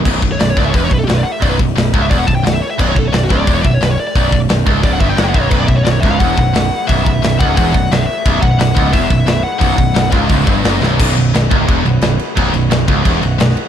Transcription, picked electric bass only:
X:1
M:4/4
L:1/8
Q:1/4=175
K:Bm
V:1 name="Picked electric bass" clef=bass
B,,,, B,,,, B,,,, C,,, E,,, B,,,, B,,,, z | B,,,, B,,,, B,,,, C,,, E,,, B,,,, B,,,, z | B,,,, B,,,, B,,,, C,,, E,,, B,,,, B,,,, z | B,,,, B,,,, B,,,, C,,, C,,, G,,, F,,, B,,,, |
B,,,, B,,,, B,,,, C,,, E,,, B,,,, B,,,, z | B,,,, B,,,, B,,,, C,,, E,,, B,,,, B,,,, z | B,,,, B,,,, B,,,, C,,, E,,, B,,,, B,,,, z | B,,,, B,,,, B,,,, C,,, C,,, G,,, F,,, B,,,, |
B,,,, B,,,, B,,,, C,,, E,,, B,,,, B,,,, z | B,,,, B,,,, B,,,, C,,, E,,, B,,,, B,,,, z |]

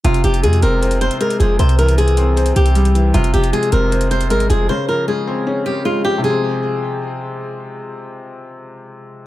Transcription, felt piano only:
X:1
M:4/4
L:1/8
Q:1/4=155
K:Fm
V:1 name="Felt piano" clef=bass
C, F, A, C c2 A, F, | C, =E,2 C c2 G, E, | C, F, A, C c2 A, F, | D, F, A, C D2 A, F, |
[C,F,A,C]8- | [C,F,A,C]8 |]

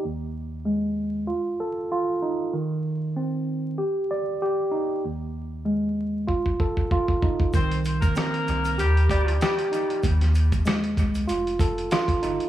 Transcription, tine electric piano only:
X:1
M:4/4
L:1/8
Q:"Swing 16ths" 1/4=96
K:Cm
V:1 name="Tine electric piano"
E,,2 A,2 F =A F E | E,2 C2 G d G E | E,,2 A,2 F =A F E | E,2 C2 G d G E |
E,,2 A,2 F =A F E |]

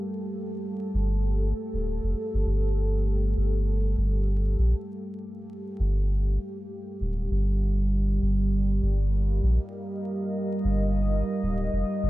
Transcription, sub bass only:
X:1
M:4/4
L:1/16
Q:"Swing 16ths" 1/4=99
K:Gm
V:1 name="Sub bass" clef=bass
z6 G,,,4 z D,,,2 F,,, z G,,, | G,,,6 G,,,4 G,,,4 B,,, z | z6 G,,,4 z4 D,,,2 | G,,,6 G,,,4 G,,,4 B,,, z |
z6 G,,,4 z D,,,2 F,,, z G,,, |]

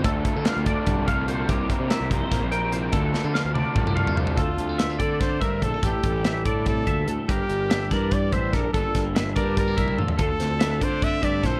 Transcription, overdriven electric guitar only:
X:1
M:7/8
L:1/8
Q:1/4=145
K:Dm
V:1 name="Overdriven electric guitar"
[D,A,DFA] [DFA] [D,A,DFA] [DFA]2 [DFA] [A,DFA] | [C,E,G,CEB] [G,CEB] [C,E,G,CEB] [G,CEB]2 [G,CEB] [G,CEB] | [D,A,DFA] [DFA] [D,A,DFA] [DFA]2 [DFA] [A,DFA] | z6 z |
z6 z | z6 z | z6 z | z6 z |]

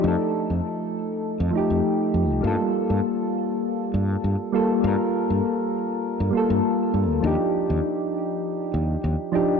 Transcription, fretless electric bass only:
X:1
M:4/4
L:1/16
Q:"Swing 16ths" 1/4=100
K:Gm
V:1 name="Fretless electric bass" clef=bass
F,, z2 F,, z4 z F,, z F,, z2 F,, C,, | G,, z2 G,, z6 G,, z G,, z3 | G,, z2 G,, z4 z G,, z G,, z2 G,, D,, | E,, z2 E,, z6 E,, z E,, z3 |]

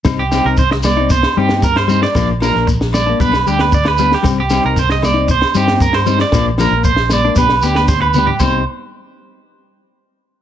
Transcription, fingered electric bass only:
X:1
M:4/4
L:1/16
Q:1/4=115
K:Cm
V:1 name="Fingered electric bass" clef=bass
C,,3 C,,6- C,, G,,6 | B,,,3 B,,,4- B,,, =B,,,2 D,,6 | C,,3 C,,6- C,, G,,6 | B,,,3 B,,,4- B,,, =B,,,2 D,,6 |
C,,2 z12 z2 |]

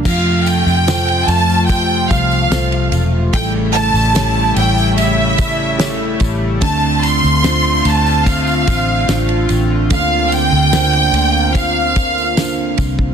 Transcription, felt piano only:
X:1
M:4/4
L:1/8
Q:1/4=73
K:F
V:1 name="Felt piano"
F,2 [FAc]2 z2 [FAc]2 | A,2 [GA^c]2 z2 [GAc]2 | D,2 [DFc]2 z2 [DFc]2 | D,2 [DBc]2 z2 [DBc]2 |]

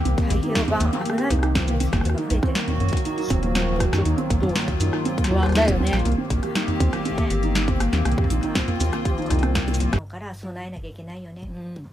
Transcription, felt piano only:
X:1
M:4/4
L:1/16
Q:1/4=120
K:Eblyd
V:1 name="Felt piano"
C B, G E E C B, C B, G E E C B, C B, | _G E E C B, C B, G E E C B, C B, G E | E C B, C B, _G E E C B, F c E C C B, | B, C B, G E E C B, C B, G E E C B, C |
B, G E E C B, C B, G E E C B, C B, G |]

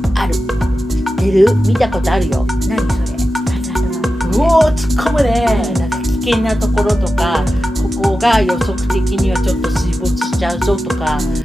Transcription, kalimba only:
X:1
M:4/4
L:1/16
Q:"Swing 16ths" 1/4=105
K:G#m
V:1 name="Kalimba"
G,2 F z B, z D2 D,2 B,2 G,2 F z | B, z D2 D,2 B,2 G,2 F z B, z D2 | D,2 B,2 G,2 F z B, z D2 D,2 B,2 | G,2 F z B, z D2 D,2 B,2 G,2 F z |
B, z D2 D,2 B,2 G,2 F z B, z D2 |]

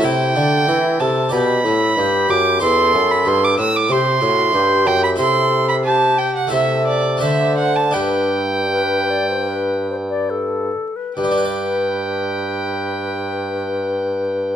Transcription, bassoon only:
X:1
M:4/4
L:1/8
Q:1/4=88
K:G
V:1 name="Bassoon" clef=bass
C, D, E, C, B,, A,, G,, F,, | E,, F,, G,, A,, C, A,, G,, F,, | C,4 C,2 D,2 | G,,6- G,, z |
G,,8 |]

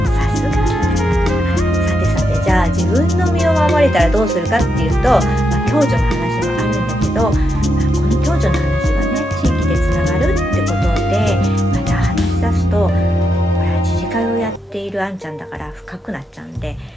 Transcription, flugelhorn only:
X:1
M:4/4
L:1/16
Q:"Swing 16ths" 1/4=99
K:Fm
V:1 name="Flugelhorn"
A6 B2 c2 e4 z2 | z6 c6 z2 B2 | G2 A4 B4 c4 z2 | z6 d8 c d- |
d4 e2 f6 z4 | z16 |]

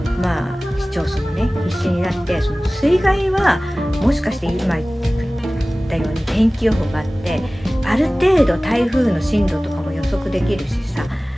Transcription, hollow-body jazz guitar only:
X:1
M:4/4
L:1/8
Q:"Swing" 1/4=108
K:Fmix
V:1 name="Hollow-body jazz guitar"
z4 z [E,A,D] z2 | z2 [F,A,D] z2 [F,A,D] z2 | z3 [B,=EA]2 [B,EA] z2 | [E,A,C]4- [E,A,C] z3 |
z4 z [G,^CF] z [D,=CFA] |]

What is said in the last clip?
まあ市町村もね必死になってその水害はもしかして今言ってくったように天気予報があってある程度台風の進路とかも予測できるしさ